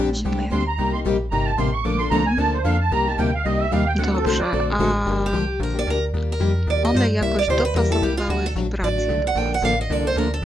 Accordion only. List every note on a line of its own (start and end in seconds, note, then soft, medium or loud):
0.52 0.67 C6 medium
0.67 0.92 A#5 medium
0.93 1.00 C6 medium
1.30 1.46 A#5 medium
1.46 1.57 A5 loud
1.58 1.73 C6 medium
1.73 1.84 C#6 medium
1.84 2.00 D6 medium
1.99 2.11 C6 loud
2.10 2.26 A#5 loud
2.27 2.38 G#5 medium
2.39 2.54 A5 loud
2.54 2.65 C5 medium
2.64 2.80 F5 medium
2.80 2.92 A5 medium
2.92 3.07 A#5 loud
3.08 3.19 A5 medium
3.19 3.34 G5 medium
3.34 3.45 F5 medium
3.45 3.61 D#5 medium
3.60 3.72 E5 medium
3.72 3.88 F5 medium
3.86 3.98 G5 loud
3.98 4.14 F#5 medium
4.14 4.25 A4 medium
4.24 4.40 C5 medium
4.40 4.66 D5 loud